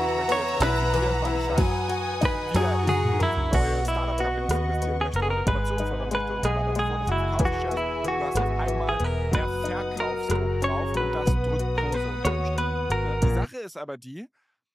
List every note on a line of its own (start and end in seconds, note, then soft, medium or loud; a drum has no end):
0.00 0.57 E2 loud
0.00 0.92 E3 medium
0.00 0.59 E4 medium
0.00 0.32 F#4 loud
0.00 2.52 B4 medium
0.00 3.50 F#5 medium
0.00 1.59 A#5 loud
0.00 1.57 E6 medium
0.28 1.54 B3 medium
0.28 0.62 C#5 loud
0.28 ride medium
0.60 1.58 B1 loud
0.60 1.24 E4 medium
0.60 2.24 B4 medium
0.60 snare loud
0.60 ride medium
0.94 1.56 E3 medium
0.94 ride soft
1.25 1.57 E4 medium
1.25 ride soft
1.57 2.51 F#2 loud
1.57 2.52 F#3 medium
1.57 2.56 G#5 loud
1.57 2.54 D#6 medium
1.57 kick loud
1.57 ride medium
1.88 2.52 F#4 medium
1.88 ride soft
2.21 2.53 D#4 medium
2.21 kick medium
2.21 ride soft
2.25 2.54 B4 loud
2.54 3.48 F#2 loud
2.54 3.49 F#3 medium
2.54 2.86 G#4 medium
2.54 3.21 F#5 medium
2.54 3.52 A#5 medium
2.54 3.52 C#6 medium
2.54 snare medium
2.54 ride medium
2.87 3.51 F#4 medium
2.87 3.22 G#4 medium
2.87 high tom medium
2.87 ride medium
3.04 mid tom medium
3.20 3.55 E4 medium
3.20 3.51 A#4 medium
3.20 mid tom loud
3.20 ride soft
3.37 floor tom loud
3.52 4.46 B1 medium
3.52 3.84 B3 medium
3.52 3.84 F#4 medium
3.52 5.45 B4 medium
3.52 5.45 D#5 medium
3.52 5.45 C#6 medium
3.52 kick medium
3.52 closed hi-hat medium
3.52 crash medium
3.85 4.17 B3 soft
3.85 4.20 E4 medium
3.85 closed hi-hat soft
4.18 4.49 B3 soft
4.18 4.96 F#4 medium
4.18 closed hi-hat medium
4.49 5.10 D#2 medium
4.49 4.81 B3 medium
4.49 cross-stick medium
4.49 closed hi-hat medium
4.82 5.14 B3 soft
4.82 closed hi-hat medium
5.01 5.06 G#4 medium
5.13 5.44 F#1 medium
5.13 5.46 B3 soft
5.13 5.22 A#4 medium
5.13 closed hi-hat soft
5.22 5.29 G#4 medium
5.30 5.47 A#4 medium
5.45 6.39 G#1 medium
5.45 6.10 G#3 medium
5.45 9.29 G#4 medium
5.45 6.08 B4 medium
5.45 7.37 F#5 medium
5.45 9.29 G#5 medium
5.45 kick loud
5.45 closed hi-hat medium
5.78 7.04 D#4 soft
5.78 closed hi-hat soft
6.11 6.74 G#3 soft
6.11 6.45 B4 medium
6.11 closed hi-hat medium
6.43 7.04 B1 medium
6.43 6.74 G#4 medium
6.43 7.37 D#5 medium
6.43 cross-stick medium
6.43 closed hi-hat medium
6.75 7.38 G#3 soft
6.75 7.10 G#4 medium
6.75 closed hi-hat soft
7.07 7.39 F#1 medium
7.07 7.39 F#4 medium
7.07 closed hi-hat soft
7.12 7.40 E4 medium
7.39 8.32 E1 loud
7.39 8.03 E3 medium
7.39 9.32 E5 medium
7.39 kick loud
7.39 closed hi-hat medium
7.45 7.76 F#4 medium
7.71 8.34 B3 soft
7.71 closed hi-hat soft
7.77 8.05 E4 medium
8.04 8.66 E3 medium
8.04 8.89 F#4 medium
8.04 closed hi-hat medium
8.35 8.96 G#1 medium
8.35 8.98 B3 medium
8.35 cross-stick medium
8.35 closed hi-hat medium
8.67 9.30 E3 soft
8.67 closed hi-hat medium
8.89 9.04 G#4 medium
9.00 9.33 E1 medium
9.00 9.32 B3 medium
9.00 closed hi-hat soft
9.04 9.34 A#4 medium
9.31 10.26 F#1 loud
9.31 9.94 F#3 medium
9.31 10.30 B3 medium
9.31 9.95 B4 loud
9.31 10.29 F#5 medium
9.31 10.30 D#6 medium
9.31 kick medium
9.31 closed hi-hat medium
9.64 10.27 D#4 soft
9.64 closed hi-hat soft
9.96 10.27 F#3 soft
9.96 closed hi-hat soft
10.00 10.64 A#4 medium
10.29 10.95 F#1 medium
10.29 10.93 F#3 medium
10.29 11.27 G#4 medium
10.29 13.46 F#5 medium
10.29 11.26 A#5 medium
10.29 cross-stick medium
10.29 closed hi-hat medium
10.62 11.25 C#4 soft
10.62 10.97 C#5 medium
10.62 closed hi-hat medium
10.94 11.26 A#1 medium
10.94 11.27 F#3 soft
10.94 11.77 B4 medium
10.94 closed hi-hat soft
11.26 12.21 B1 medium
11.26 13.20 B3 medium
11.26 11.91 B3 medium
11.26 13.20 D#6 medium
11.26 kick loud
11.26 closed hi-hat medium
11.59 12.23 F#4 soft
11.59 closed hi-hat soft
11.78 11.94 A#4 medium
11.92 12.56 B3 soft
11.92 12.24 B4 medium
11.92 closed hi-hat soft
12.25 12.86 D#2 medium
12.25 12.89 F#4 medium
12.25 12.58 C#5 medium
12.25 cross-stick loud
12.25 closed hi-hat medium
12.58 13.21 B3 soft
12.58 12.91 B4 medium
12.58 closed hi-hat medium
12.90 13.20 G#1 medium
12.90 13.22 F#4 soft
12.90 13.46 A#4 medium
12.90 closed hi-hat soft
13.22 13.46 A#1 loud
13.22 13.46 A#2 medium
13.22 13.46 G#4 medium
13.22 13.46 A#5 medium
13.22 kick loud
13.22 closed hi-hat medium